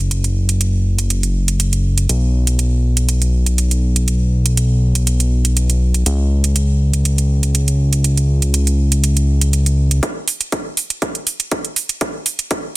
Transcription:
0.00 2.07 F#1 medium
0.11 closed hi-hat medium
0.24 closed hi-hat soft
0.49 closed hi-hat soft
0.61 closed hi-hat medium
0.99 closed hi-hat soft
1.10 closed hi-hat medium
1.23 closed hi-hat soft
1.48 closed hi-hat soft
1.60 closed hi-hat medium
1.73 closed hi-hat soft
1.98 closed hi-hat soft
2.09 6.04 B1 medium
2.09 closed hi-hat medium
2.47 closed hi-hat soft
2.59 closed hi-hat medium
2.97 closed hi-hat soft
3.09 closed hi-hat medium
3.22 closed hi-hat soft
3.46 closed hi-hat soft
3.58 closed hi-hat medium
3.71 closed hi-hat soft
3.96 closed hi-hat soft
4.08 closed hi-hat medium
4.46 closed hi-hat medium
4.57 closed hi-hat medium
4.95 closed hi-hat medium
5.07 closed hi-hat medium
5.20 closed hi-hat soft
5.45 closed hi-hat soft
5.57 closed hi-hat medium
5.70 closed hi-hat soft
5.94 closed hi-hat soft
6.06 10.01 C#2 medium
6.06 closed hi-hat medium
6.44 closed hi-hat medium
6.56 closed hi-hat medium
6.94 closed hi-hat medium
7.05 closed hi-hat medium
7.18 closed hi-hat soft
7.43 closed hi-hat medium
7.55 closed hi-hat medium
7.68 closed hi-hat soft
7.93 closed hi-hat medium
8.04 closed hi-hat medium
8.17 closed hi-hat soft
8.42 closed hi-hat medium
8.54 closed hi-hat medium
8.67 closed hi-hat soft
8.92 closed hi-hat medium
9.04 closed hi-hat medium
9.17 closed hi-hat soft
9.41 closed hi-hat medium
9.53 closed hi-hat medium
9.66 closed hi-hat soft
9.91 closed hi-hat medium
10.03 kick loud
10.03 closed hi-hat medium
10.28 open hi-hat loud
10.41 closed hi-hat medium
10.52 kick loud
10.52 closed hi-hat medium
10.77 open hi-hat medium
10.90 closed hi-hat medium
11.02 kick loud
11.02 closed hi-hat medium
11.15 closed hi-hat soft
11.27 open hi-hat loud
11.40 closed hi-hat medium
11.52 kick loud
11.52 closed hi-hat medium
11.65 closed hi-hat soft
11.76 open hi-hat medium
11.89 closed hi-hat medium
12.01 kick loud
12.01 closed hi-hat medium
12.26 open hi-hat loud
12.39 closed hi-hat medium
12.51 kick loud
12.51 closed hi-hat medium

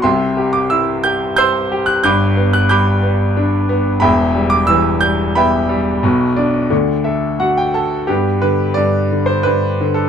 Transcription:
0.02 1.99 C2 medium
0.02 1.99 C3 medium
0.02 1.01 E5 medium
0.02 1.01 G5 medium
0.02 0.50 C6 medium
0.37 1.03 G4 soft
0.53 0.71 D6 medium
0.70 1.99 E4 soft
0.70 1.05 E6 medium
1.04 1.70 G4 soft
1.04 1.35 G6 medium
1.36 2.02 C5 medium
1.36 2.00 C6 medium
1.36 1.99 E6 medium
1.36 1.83 G6 loud
1.72 2.03 G4 medium
1.86 2.03 F#6 medium
2.04 3.98 G1 medium
2.04 3.98 G2 medium
2.04 2.69 B5 medium
2.04 2.69 D6 medium
2.04 2.54 G6 medium
2.37 3.01 B3 medium
2.53 2.70 F#6 medium
2.69 3.98 G3 medium
2.69 3.65 B5 medium
2.69 3.65 D6 medium
2.69 3.65 G6 medium
3.03 3.68 B3 soft
3.37 4.00 D4 medium
3.69 4.01 B3 medium
4.00 5.99 E1 medium
4.00 5.98 E2 medium
4.00 4.98 E5 medium
4.00 4.97 G5 medium
4.00 4.52 B5 medium
4.35 5.00 G3 soft
4.50 4.68 D6 medium
4.67 5.99 E3 medium
4.67 5.02 E6 loud
5.01 5.68 G3 soft
5.01 5.36 G6 medium
5.35 6.01 B3 medium
5.35 7.03 E5 medium
5.35 7.37 G5 medium
5.35 7.36 B5 medium
5.69 6.02 G3 medium
6.03 6.67 B1 medium
6.03 6.69 B2 medium
6.36 6.69 D4 soft
6.36 7.01 D5 medium
6.70 8.05 D2 soft
6.70 8.05 D3 medium
7.04 7.73 A4 soft
7.04 7.37 E5 medium
7.40 8.07 F#4 soft
7.40 7.56 F#5 medium
7.57 7.74 G5 medium
7.74 8.08 A4 medium
7.74 8.07 A5 medium
8.07 8.76 G2 medium
8.07 9.08 B3 soft
8.07 8.40 G4 medium
8.42 9.10 D3 soft
8.42 8.78 B4 medium
8.74 9.45 G2 soft
8.74 9.29 D5 medium
9.12 9.79 D3 soft
9.26 9.46 C5 medium
9.43 10.09 G2 soft
9.43 9.98 B4 medium
9.81 10.09 D3 soft
9.94 10.09 A4 medium

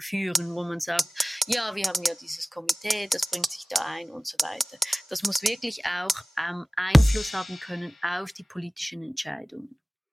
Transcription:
0.35 closed hi-hat medium
0.99 closed hi-hat medium
1.20 closed hi-hat medium
1.42 closed hi-hat medium
1.52 closed hi-hat medium
1.84 closed hi-hat medium
1.95 closed hi-hat medium
2.05 closed hi-hat medium
2.69 closed hi-hat medium
2.90 closed hi-hat medium
3.12 closed hi-hat medium
3.23 closed hi-hat medium
3.33 closed hi-hat soft
3.44 closed hi-hat medium
3.76 closed hi-hat medium
4.40 closed hi-hat medium
4.61 closed hi-hat medium
4.82 closed hi-hat medium
4.93 closed hi-hat medium
5.25 closed hi-hat medium
5.35 closed hi-hat medium
5.46 closed hi-hat medium
6.10 closed hi-hat medium
6.95 kick loud
6.95 crash medium

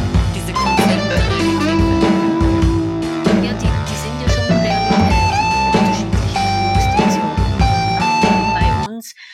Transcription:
0.00 0.13 G1 medium
0.14 0.52 A1 medium
0.14 kick loud
0.14 open hi-hat medium
0.55 0.75 C2 medium
0.55 0.66 C6 medium
0.55 open hi-hat medium
0.66 0.75 A5 medium
0.77 1.14 A1 medium
0.77 0.90 G5 medium
0.77 snare loud
0.77 open hi-hat medium
0.89 0.96 E5 medium
0.98 1.17 D5 medium
1.10 1.15 C5 medium
1.17 1.37 A1 loud
1.17 1.30 A4 medium
1.17 kick medium
1.17 open hi-hat medium
1.30 1.38 G4 medium
1.39 1.76 G1 medium
1.39 1.59 E4 medium
1.39 open hi-hat medium
1.60 3.42 E4 loud
1.79 1.99 C2 medium
1.79 kick medium
1.79 open hi-hat medium
2.01 2.38 D#2 medium
2.01 snare loud
2.01 open hi-hat medium
2.40 2.61 C2 medium
2.40 kick medium
2.40 open hi-hat medium
2.62 3.00 A1 medium
2.62 kick loud
2.62 open hi-hat medium
3.02 3.23 D#2 medium
3.02 open hi-hat soft
3.24 3.62 A1 medium
3.24 snare loud
3.24 open hi-hat medium
3.64 4.23 D2 loud
3.64 kick medium
3.64 open hi-hat medium
3.86 open hi-hat medium
4.27 4.49 D5 medium
4.27 muted picked electric bass stroke soft
4.27 kick medium
4.27 open hi-hat medium
4.49 4.86 A1 medium
4.49 4.70 E5 loud
4.49 high tom medium
4.70 5.10 G5 medium
4.89 5.10 D#2 medium
4.89 snare medium
5.00 floor tom medium
5.10 5.48 A1 medium
5.10 5.31 A5 loud
5.10 kick loud
5.10 open hi-hat medium
5.33 5.92 A5 medium
5.51 5.72 C2 medium
5.51 open hi-hat soft
5.73 6.10 A1 medium
5.73 snare loud
5.73 open hi-hat medium
6.13 6.33 A1 loud
6.13 kick medium
6.13 open hi-hat medium
6.35 6.72 G1 loud
6.35 6.99 G5 loud
6.35 open hi-hat medium
6.75 6.96 C2 medium
6.75 kick medium
6.75 open hi-hat medium
6.97 7.34 D#2 medium
6.97 7.58 A5 medium
6.97 snare loud
6.97 open hi-hat medium
7.37 7.58 C2 medium
7.37 kick medium
7.37 open hi-hat medium
7.59 7.97 A1 medium
7.59 7.99 G5 loud
7.59 kick loud
7.59 open hi-hat medium
8.00 8.20 D#2 medium
8.00 8.86 A5 loud
8.00 open hi-hat soft
8.22 8.59 A1 medium
8.22 snare loud
8.22 open hi-hat medium
8.61 8.86 D2 loud
8.61 kick medium
8.61 open hi-hat medium
8.83 open hi-hat medium

